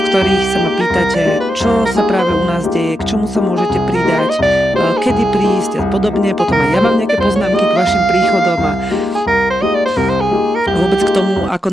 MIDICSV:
0, 0, Header, 1, 3, 480
1, 0, Start_track
1, 0, Tempo, 348230
1, 1246, Time_signature, 4, 2, 24, 8
1, 15832, End_track
2, 0, Start_track
2, 0, Title_t, "Soprano saxophone"
2, 0, Program_c, 0, 64
2, 0, Note_on_c, 0, 67, 92
2, 1113, Note_on_c, 0, 70, 89
2, 1133, Note_off_c, 0, 67, 0
2, 1578, Note_on_c, 0, 74, 83
2, 1598, Note_off_c, 0, 70, 0
2, 1922, Note_off_c, 0, 74, 0
2, 1930, Note_on_c, 0, 71, 68
2, 2067, Note_on_c, 0, 72, 83
2, 2088, Note_off_c, 0, 71, 0
2, 2533, Note_off_c, 0, 72, 0
2, 2555, Note_on_c, 0, 70, 82
2, 2623, Note_off_c, 0, 70, 0
2, 2714, Note_on_c, 0, 68, 86
2, 2991, Note_off_c, 0, 68, 0
2, 3014, Note_on_c, 0, 72, 86
2, 3612, Note_off_c, 0, 72, 0
2, 4928, Note_on_c, 0, 68, 81
2, 5442, Note_on_c, 0, 70, 83
2, 5463, Note_off_c, 0, 68, 0
2, 5776, Note_on_c, 0, 72, 87
2, 5796, Note_off_c, 0, 70, 0
2, 5921, Note_on_c, 0, 75, 82
2, 5942, Note_off_c, 0, 72, 0
2, 6066, Note_off_c, 0, 75, 0
2, 6097, Note_on_c, 0, 74, 92
2, 6522, Note_off_c, 0, 74, 0
2, 6559, Note_on_c, 0, 72, 88
2, 6863, Note_on_c, 0, 68, 82
2, 6883, Note_off_c, 0, 72, 0
2, 8291, Note_off_c, 0, 68, 0
2, 8810, Note_on_c, 0, 68, 81
2, 8945, Note_off_c, 0, 68, 0
2, 8990, Note_on_c, 0, 70, 86
2, 9295, Note_on_c, 0, 72, 92
2, 9316, Note_off_c, 0, 70, 0
2, 9597, Note_off_c, 0, 72, 0
2, 9773, Note_on_c, 0, 74, 84
2, 9906, Note_off_c, 0, 74, 0
2, 9931, Note_on_c, 0, 72, 94
2, 10128, Note_off_c, 0, 72, 0
2, 10141, Note_on_c, 0, 73, 71
2, 10217, Note_on_c, 0, 74, 89
2, 10238, Note_off_c, 0, 73, 0
2, 10392, Note_on_c, 0, 75, 105
2, 10413, Note_off_c, 0, 74, 0
2, 10703, Note_on_c, 0, 77, 111
2, 10723, Note_off_c, 0, 75, 0
2, 12299, Note_off_c, 0, 77, 0
2, 12615, Note_on_c, 0, 68, 81
2, 12764, Note_off_c, 0, 68, 0
2, 12783, Note_on_c, 0, 70, 91
2, 13064, Note_off_c, 0, 70, 0
2, 13100, Note_on_c, 0, 72, 83
2, 13259, Note_on_c, 0, 75, 83
2, 13280, Note_off_c, 0, 72, 0
2, 13431, Note_on_c, 0, 74, 84
2, 13451, Note_off_c, 0, 75, 0
2, 13578, Note_off_c, 0, 74, 0
2, 13584, Note_on_c, 0, 72, 76
2, 13744, Note_on_c, 0, 70, 82
2, 13765, Note_off_c, 0, 72, 0
2, 13913, Note_on_c, 0, 72, 87
2, 13933, Note_off_c, 0, 70, 0
2, 14069, Note_on_c, 0, 68, 87
2, 14089, Note_off_c, 0, 72, 0
2, 14544, Note_on_c, 0, 70, 82
2, 14565, Note_off_c, 0, 68, 0
2, 14699, Note_off_c, 0, 70, 0
2, 14710, Note_on_c, 0, 67, 90
2, 15832, Note_off_c, 0, 67, 0
2, 15832, End_track
3, 0, Start_track
3, 0, Title_t, "Grand piano"
3, 0, Program_c, 1, 0
3, 0, Note_on_c, 1, 67, 54
3, 139, Note_off_c, 1, 67, 0
3, 291, Note_on_c, 1, 36, 66
3, 704, Note_off_c, 1, 36, 0
3, 762, Note_on_c, 1, 56, 48
3, 762, Note_on_c, 1, 58, 44
3, 762, Note_on_c, 1, 63, 45
3, 765, Note_on_c, 1, 67, 52
3, 767, Note_on_c, 1, 65, 43
3, 1091, Note_off_c, 1, 56, 0
3, 1091, Note_off_c, 1, 58, 0
3, 1091, Note_off_c, 1, 63, 0
3, 1093, Note_off_c, 1, 67, 0
3, 1094, Note_off_c, 1, 65, 0
3, 1241, Note_on_c, 1, 36, 62
3, 1658, Note_off_c, 1, 36, 0
3, 1725, Note_on_c, 1, 56, 50
3, 1729, Note_on_c, 1, 58, 45
3, 1729, Note_on_c, 1, 63, 45
3, 1731, Note_on_c, 1, 65, 47
3, 1736, Note_on_c, 1, 67, 55
3, 2054, Note_off_c, 1, 56, 0
3, 2055, Note_off_c, 1, 58, 0
3, 2056, Note_off_c, 1, 63, 0
3, 2057, Note_off_c, 1, 65, 0
3, 2059, Note_off_c, 1, 67, 0
3, 2209, Note_on_c, 1, 36, 72
3, 2624, Note_off_c, 1, 36, 0
3, 2682, Note_on_c, 1, 56, 50
3, 2683, Note_on_c, 1, 58, 47
3, 2684, Note_on_c, 1, 63, 44
3, 2689, Note_on_c, 1, 67, 52
3, 2692, Note_on_c, 1, 65, 45
3, 3013, Note_off_c, 1, 56, 0
3, 3013, Note_off_c, 1, 58, 0
3, 3014, Note_off_c, 1, 63, 0
3, 3016, Note_off_c, 1, 67, 0
3, 3018, Note_off_c, 1, 65, 0
3, 3155, Note_on_c, 1, 36, 56
3, 3577, Note_off_c, 1, 36, 0
3, 3630, Note_on_c, 1, 56, 45
3, 3634, Note_on_c, 1, 58, 43
3, 3635, Note_on_c, 1, 63, 44
3, 3636, Note_on_c, 1, 65, 45
3, 3647, Note_on_c, 1, 67, 55
3, 3967, Note_off_c, 1, 56, 0
3, 3969, Note_off_c, 1, 58, 0
3, 3970, Note_off_c, 1, 63, 0
3, 3970, Note_off_c, 1, 65, 0
3, 3976, Note_off_c, 1, 67, 0
3, 4126, Note_on_c, 1, 36, 66
3, 4543, Note_off_c, 1, 36, 0
3, 4611, Note_on_c, 1, 56, 49
3, 4613, Note_on_c, 1, 58, 42
3, 4617, Note_on_c, 1, 63, 43
3, 4618, Note_on_c, 1, 65, 43
3, 4621, Note_on_c, 1, 67, 55
3, 4938, Note_off_c, 1, 56, 0
3, 4939, Note_off_c, 1, 58, 0
3, 4941, Note_off_c, 1, 63, 0
3, 4941, Note_off_c, 1, 65, 0
3, 4943, Note_off_c, 1, 67, 0
3, 5092, Note_on_c, 1, 36, 60
3, 5097, Note_on_c, 1, 48, 62
3, 5506, Note_off_c, 1, 36, 0
3, 5509, Note_off_c, 1, 48, 0
3, 5567, Note_on_c, 1, 56, 47
3, 5567, Note_on_c, 1, 58, 45
3, 5571, Note_on_c, 1, 63, 46
3, 5572, Note_on_c, 1, 67, 50
3, 5578, Note_on_c, 1, 65, 45
3, 5896, Note_off_c, 1, 56, 0
3, 5896, Note_off_c, 1, 58, 0
3, 5898, Note_off_c, 1, 63, 0
3, 5899, Note_off_c, 1, 67, 0
3, 5901, Note_off_c, 1, 65, 0
3, 6051, Note_on_c, 1, 48, 69
3, 6052, Note_on_c, 1, 36, 67
3, 6466, Note_off_c, 1, 36, 0
3, 6466, Note_off_c, 1, 48, 0
3, 6521, Note_on_c, 1, 56, 48
3, 6522, Note_on_c, 1, 58, 40
3, 6528, Note_on_c, 1, 63, 47
3, 6529, Note_on_c, 1, 65, 41
3, 6532, Note_on_c, 1, 67, 53
3, 6853, Note_off_c, 1, 56, 0
3, 6854, Note_off_c, 1, 58, 0
3, 6857, Note_off_c, 1, 63, 0
3, 6857, Note_off_c, 1, 65, 0
3, 6859, Note_off_c, 1, 67, 0
3, 7011, Note_on_c, 1, 48, 63
3, 7013, Note_on_c, 1, 36, 62
3, 7426, Note_off_c, 1, 48, 0
3, 7427, Note_off_c, 1, 36, 0
3, 7487, Note_on_c, 1, 56, 51
3, 7489, Note_on_c, 1, 58, 46
3, 7493, Note_on_c, 1, 63, 45
3, 7495, Note_on_c, 1, 65, 46
3, 7498, Note_on_c, 1, 67, 53
3, 7816, Note_off_c, 1, 56, 0
3, 7817, Note_off_c, 1, 58, 0
3, 7819, Note_off_c, 1, 63, 0
3, 7820, Note_off_c, 1, 65, 0
3, 7822, Note_off_c, 1, 67, 0
3, 7977, Note_on_c, 1, 36, 70
3, 8389, Note_off_c, 1, 36, 0
3, 8448, Note_on_c, 1, 58, 47
3, 8449, Note_on_c, 1, 63, 48
3, 8450, Note_on_c, 1, 56, 45
3, 8457, Note_on_c, 1, 65, 43
3, 8461, Note_on_c, 1, 67, 56
3, 8776, Note_off_c, 1, 58, 0
3, 8777, Note_off_c, 1, 63, 0
3, 8778, Note_off_c, 1, 56, 0
3, 8781, Note_off_c, 1, 65, 0
3, 8783, Note_off_c, 1, 67, 0
3, 8929, Note_on_c, 1, 36, 61
3, 8931, Note_on_c, 1, 48, 61
3, 9344, Note_off_c, 1, 36, 0
3, 9345, Note_off_c, 1, 48, 0
3, 9408, Note_on_c, 1, 56, 49
3, 9409, Note_on_c, 1, 58, 45
3, 9418, Note_on_c, 1, 67, 55
3, 9419, Note_on_c, 1, 63, 47
3, 9424, Note_on_c, 1, 65, 47
3, 9736, Note_off_c, 1, 56, 0
3, 9737, Note_off_c, 1, 58, 0
3, 9741, Note_off_c, 1, 63, 0
3, 9741, Note_off_c, 1, 67, 0
3, 9744, Note_off_c, 1, 65, 0
3, 9892, Note_on_c, 1, 36, 68
3, 10305, Note_off_c, 1, 36, 0
3, 10364, Note_on_c, 1, 56, 51
3, 10368, Note_on_c, 1, 58, 44
3, 10371, Note_on_c, 1, 63, 46
3, 10374, Note_on_c, 1, 65, 47
3, 10379, Note_on_c, 1, 67, 55
3, 10693, Note_off_c, 1, 56, 0
3, 10695, Note_off_c, 1, 58, 0
3, 10697, Note_off_c, 1, 63, 0
3, 10698, Note_off_c, 1, 65, 0
3, 10701, Note_off_c, 1, 67, 0
3, 10841, Note_on_c, 1, 36, 61
3, 11259, Note_off_c, 1, 36, 0
3, 11325, Note_on_c, 1, 56, 50
3, 11327, Note_on_c, 1, 58, 43
3, 11330, Note_on_c, 1, 63, 44
3, 11331, Note_on_c, 1, 65, 45
3, 11334, Note_on_c, 1, 67, 54
3, 11653, Note_off_c, 1, 56, 0
3, 11654, Note_off_c, 1, 58, 0
3, 11656, Note_off_c, 1, 63, 0
3, 11657, Note_off_c, 1, 65, 0
3, 11658, Note_off_c, 1, 67, 0
3, 11818, Note_on_c, 1, 36, 66
3, 12227, Note_off_c, 1, 36, 0
3, 12275, Note_on_c, 1, 63, 42
3, 12278, Note_on_c, 1, 56, 51
3, 12279, Note_on_c, 1, 58, 42
3, 12284, Note_on_c, 1, 65, 45
3, 12285, Note_on_c, 1, 67, 54
3, 12608, Note_off_c, 1, 63, 0
3, 12609, Note_off_c, 1, 56, 0
3, 12610, Note_off_c, 1, 58, 0
3, 12612, Note_off_c, 1, 65, 0
3, 12613, Note_off_c, 1, 67, 0
3, 12765, Note_on_c, 1, 36, 57
3, 13180, Note_off_c, 1, 36, 0
3, 13250, Note_on_c, 1, 56, 51
3, 13260, Note_on_c, 1, 58, 44
3, 13262, Note_on_c, 1, 63, 46
3, 13264, Note_on_c, 1, 67, 50
3, 13266, Note_on_c, 1, 65, 45
3, 13575, Note_off_c, 1, 56, 0
3, 13580, Note_off_c, 1, 58, 0
3, 13581, Note_off_c, 1, 63, 0
3, 13582, Note_off_c, 1, 67, 0
3, 13583, Note_off_c, 1, 65, 0
3, 13734, Note_on_c, 1, 48, 72
3, 13737, Note_on_c, 1, 36, 66
3, 14144, Note_off_c, 1, 48, 0
3, 14146, Note_off_c, 1, 36, 0
3, 14209, Note_on_c, 1, 56, 50
3, 14210, Note_on_c, 1, 58, 45
3, 14217, Note_on_c, 1, 63, 43
3, 14218, Note_on_c, 1, 67, 56
3, 14219, Note_on_c, 1, 65, 42
3, 14534, Note_off_c, 1, 56, 0
3, 14534, Note_off_c, 1, 58, 0
3, 14538, Note_off_c, 1, 63, 0
3, 14539, Note_off_c, 1, 65, 0
3, 14539, Note_off_c, 1, 67, 0
3, 14698, Note_on_c, 1, 36, 63
3, 15106, Note_off_c, 1, 36, 0
3, 15169, Note_on_c, 1, 56, 54
3, 15177, Note_on_c, 1, 58, 49
3, 15179, Note_on_c, 1, 63, 50
3, 15181, Note_on_c, 1, 65, 47
3, 15186, Note_on_c, 1, 67, 51
3, 15494, Note_off_c, 1, 56, 0
3, 15498, Note_off_c, 1, 58, 0
3, 15499, Note_off_c, 1, 63, 0
3, 15500, Note_off_c, 1, 65, 0
3, 15502, Note_off_c, 1, 67, 0
3, 15658, Note_on_c, 1, 36, 69
3, 15832, Note_off_c, 1, 36, 0
3, 15832, End_track
0, 0, End_of_file